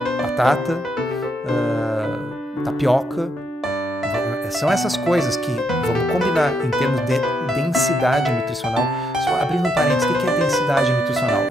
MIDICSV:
0, 0, Header, 1, 2, 480
1, 0, Start_track
1, 0, Key_signature, 1, "major"
1, 0, Tempo, 527241
1, 1371, Time_signature, 4, 2, 24, 8
1, 3780, Tempo, 510204
1, 10681, End_track
2, 0, Start_track
2, 0, Title_t, "Grand piano"
2, 0, Program_c, 0, 0
2, 0, Note_on_c, 0, 47, 54
2, 0, Note_on_c, 0, 62, 50
2, 0, Note_on_c, 0, 67, 47
2, 49, Note_on_c, 0, 72, 91
2, 168, Note_off_c, 0, 47, 0
2, 172, Note_off_c, 0, 72, 0
2, 175, Note_on_c, 0, 74, 90
2, 178, Note_on_c, 0, 59, 46
2, 368, Note_off_c, 0, 67, 0
2, 370, Note_off_c, 0, 62, 0
2, 388, Note_off_c, 0, 74, 0
2, 406, Note_off_c, 0, 59, 0
2, 406, Note_on_c, 0, 72, 90
2, 409, Note_on_c, 0, 64, 39
2, 414, Note_on_c, 0, 48, 58
2, 415, Note_on_c, 0, 67, 44
2, 643, Note_off_c, 0, 48, 0
2, 651, Note_on_c, 0, 60, 46
2, 765, Note_off_c, 0, 72, 0
2, 771, Note_on_c, 0, 71, 73
2, 881, Note_off_c, 0, 60, 0
2, 882, Note_on_c, 0, 69, 81
2, 889, Note_off_c, 0, 71, 0
2, 889, Note_on_c, 0, 48, 52
2, 994, Note_off_c, 0, 67, 0
2, 1004, Note_off_c, 0, 69, 0
2, 1008, Note_on_c, 0, 67, 62
2, 1115, Note_on_c, 0, 69, 70
2, 1122, Note_off_c, 0, 48, 0
2, 1127, Note_on_c, 0, 60, 45
2, 1128, Note_off_c, 0, 67, 0
2, 1332, Note_off_c, 0, 64, 0
2, 1351, Note_on_c, 0, 72, 86
2, 1357, Note_on_c, 0, 62, 35
2, 1358, Note_on_c, 0, 67, 39
2, 1359, Note_on_c, 0, 50, 54
2, 1363, Note_off_c, 0, 60, 0
2, 1364, Note_off_c, 0, 69, 0
2, 1597, Note_off_c, 0, 62, 0
2, 1602, Note_off_c, 0, 50, 0
2, 1611, Note_on_c, 0, 62, 47
2, 1814, Note_off_c, 0, 72, 0
2, 1851, Note_off_c, 0, 62, 0
2, 1851, Note_on_c, 0, 71, 58
2, 1861, Note_on_c, 0, 50, 43
2, 2097, Note_off_c, 0, 50, 0
2, 2106, Note_on_c, 0, 62, 43
2, 2303, Note_off_c, 0, 67, 0
2, 2325, Note_off_c, 0, 62, 0
2, 2337, Note_on_c, 0, 50, 55
2, 2338, Note_on_c, 0, 62, 37
2, 2342, Note_on_c, 0, 66, 35
2, 2572, Note_off_c, 0, 62, 0
2, 2575, Note_off_c, 0, 50, 0
2, 2586, Note_on_c, 0, 62, 44
2, 2788, Note_off_c, 0, 71, 0
2, 2821, Note_off_c, 0, 62, 0
2, 2829, Note_on_c, 0, 50, 46
2, 3064, Note_off_c, 0, 50, 0
2, 3064, Note_on_c, 0, 62, 48
2, 3272, Note_off_c, 0, 66, 0
2, 3300, Note_off_c, 0, 62, 0
2, 3310, Note_on_c, 0, 74, 98
2, 3313, Note_on_c, 0, 43, 60
2, 3663, Note_off_c, 0, 74, 0
2, 3670, Note_on_c, 0, 76, 96
2, 3768, Note_off_c, 0, 43, 0
2, 3771, Note_on_c, 0, 74, 95
2, 3782, Note_on_c, 0, 62, 47
2, 3784, Note_off_c, 0, 76, 0
2, 3785, Note_on_c, 0, 67, 55
2, 4103, Note_off_c, 0, 74, 0
2, 4132, Note_off_c, 0, 62, 0
2, 4134, Note_off_c, 0, 67, 0
2, 4150, Note_on_c, 0, 76, 83
2, 4269, Note_off_c, 0, 76, 0
2, 4272, Note_on_c, 0, 78, 102
2, 4275, Note_on_c, 0, 47, 67
2, 4415, Note_off_c, 0, 78, 0
2, 4516, Note_on_c, 0, 74, 67
2, 4632, Note_off_c, 0, 74, 0
2, 4637, Note_on_c, 0, 76, 82
2, 4738, Note_off_c, 0, 47, 0
2, 4743, Note_on_c, 0, 74, 92
2, 4750, Note_on_c, 0, 62, 46
2, 4752, Note_off_c, 0, 76, 0
2, 4755, Note_on_c, 0, 66, 54
2, 5073, Note_off_c, 0, 74, 0
2, 5099, Note_off_c, 0, 62, 0
2, 5103, Note_off_c, 0, 66, 0
2, 5122, Note_on_c, 0, 72, 89
2, 5229, Note_on_c, 0, 71, 97
2, 5230, Note_on_c, 0, 40, 60
2, 5239, Note_off_c, 0, 72, 0
2, 5353, Note_off_c, 0, 71, 0
2, 5361, Note_on_c, 0, 69, 91
2, 5473, Note_on_c, 0, 67, 91
2, 5480, Note_off_c, 0, 69, 0
2, 5595, Note_off_c, 0, 67, 0
2, 5599, Note_on_c, 0, 69, 79
2, 5702, Note_off_c, 0, 40, 0
2, 5716, Note_on_c, 0, 71, 102
2, 5719, Note_off_c, 0, 69, 0
2, 5724, Note_on_c, 0, 59, 47
2, 5732, Note_on_c, 0, 64, 44
2, 5734, Note_on_c, 0, 67, 57
2, 5838, Note_off_c, 0, 71, 0
2, 5851, Note_on_c, 0, 69, 91
2, 5949, Note_off_c, 0, 67, 0
2, 5963, Note_on_c, 0, 67, 87
2, 5965, Note_off_c, 0, 69, 0
2, 6068, Note_off_c, 0, 59, 0
2, 6073, Note_off_c, 0, 64, 0
2, 6081, Note_off_c, 0, 67, 0
2, 6083, Note_on_c, 0, 69, 64
2, 6201, Note_off_c, 0, 69, 0
2, 6201, Note_on_c, 0, 71, 102
2, 6211, Note_on_c, 0, 47, 52
2, 6318, Note_on_c, 0, 72, 88
2, 6320, Note_off_c, 0, 71, 0
2, 6438, Note_off_c, 0, 72, 0
2, 6439, Note_on_c, 0, 74, 74
2, 6559, Note_off_c, 0, 74, 0
2, 6563, Note_on_c, 0, 72, 92
2, 6676, Note_on_c, 0, 71, 89
2, 6681, Note_off_c, 0, 72, 0
2, 6684, Note_on_c, 0, 59, 49
2, 6684, Note_on_c, 0, 64, 49
2, 6686, Note_on_c, 0, 67, 50
2, 6709, Note_off_c, 0, 47, 0
2, 6894, Note_off_c, 0, 71, 0
2, 6918, Note_on_c, 0, 76, 93
2, 7029, Note_off_c, 0, 59, 0
2, 7029, Note_off_c, 0, 64, 0
2, 7030, Note_off_c, 0, 67, 0
2, 7063, Note_off_c, 0, 76, 0
2, 7162, Note_on_c, 0, 76, 111
2, 7169, Note_on_c, 0, 48, 78
2, 7378, Note_off_c, 0, 76, 0
2, 7397, Note_on_c, 0, 79, 77
2, 7517, Note_on_c, 0, 78, 108
2, 7519, Note_off_c, 0, 79, 0
2, 7632, Note_off_c, 0, 48, 0
2, 7638, Note_on_c, 0, 76, 88
2, 7639, Note_off_c, 0, 78, 0
2, 7645, Note_on_c, 0, 64, 52
2, 7651, Note_on_c, 0, 69, 57
2, 7854, Note_off_c, 0, 76, 0
2, 7988, Note_off_c, 0, 64, 0
2, 7992, Note_off_c, 0, 69, 0
2, 8002, Note_on_c, 0, 79, 97
2, 8119, Note_on_c, 0, 81, 99
2, 8120, Note_off_c, 0, 79, 0
2, 8125, Note_on_c, 0, 48, 74
2, 8442, Note_off_c, 0, 81, 0
2, 8479, Note_on_c, 0, 79, 113
2, 8587, Note_off_c, 0, 48, 0
2, 8594, Note_on_c, 0, 78, 117
2, 8598, Note_off_c, 0, 79, 0
2, 8602, Note_on_c, 0, 66, 50
2, 8605, Note_on_c, 0, 69, 57
2, 8716, Note_off_c, 0, 78, 0
2, 8718, Note_on_c, 0, 79, 81
2, 8821, Note_on_c, 0, 78, 78
2, 8838, Note_off_c, 0, 79, 0
2, 8945, Note_off_c, 0, 66, 0
2, 8947, Note_off_c, 0, 69, 0
2, 8948, Note_off_c, 0, 78, 0
2, 8950, Note_on_c, 0, 76, 106
2, 9063, Note_on_c, 0, 74, 122
2, 9073, Note_off_c, 0, 76, 0
2, 9074, Note_on_c, 0, 47, 77
2, 9188, Note_off_c, 0, 74, 0
2, 9188, Note_on_c, 0, 72, 101
2, 9301, Note_on_c, 0, 71, 109
2, 9310, Note_off_c, 0, 72, 0
2, 9420, Note_on_c, 0, 72, 94
2, 9426, Note_off_c, 0, 71, 0
2, 9535, Note_off_c, 0, 47, 0
2, 9540, Note_on_c, 0, 74, 106
2, 9545, Note_off_c, 0, 72, 0
2, 9546, Note_on_c, 0, 62, 61
2, 9547, Note_on_c, 0, 67, 55
2, 9664, Note_off_c, 0, 74, 0
2, 9667, Note_on_c, 0, 72, 105
2, 9779, Note_on_c, 0, 71, 105
2, 9788, Note_off_c, 0, 72, 0
2, 9891, Note_off_c, 0, 62, 0
2, 9892, Note_off_c, 0, 67, 0
2, 9998, Note_off_c, 0, 71, 0
2, 10007, Note_on_c, 0, 74, 119
2, 10010, Note_on_c, 0, 59, 65
2, 10338, Note_off_c, 0, 74, 0
2, 10375, Note_on_c, 0, 76, 105
2, 10490, Note_on_c, 0, 74, 102
2, 10491, Note_on_c, 0, 62, 58
2, 10497, Note_on_c, 0, 67, 59
2, 10500, Note_off_c, 0, 76, 0
2, 10520, Note_off_c, 0, 59, 0
2, 10681, Note_off_c, 0, 62, 0
2, 10681, Note_off_c, 0, 67, 0
2, 10681, Note_off_c, 0, 74, 0
2, 10681, End_track
0, 0, End_of_file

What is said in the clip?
Batata, uh, tapioca, são essas coisas que vamos combinar em termos de densidade nutricional. Só abrindo um parênteses, o que é densidade nutricional?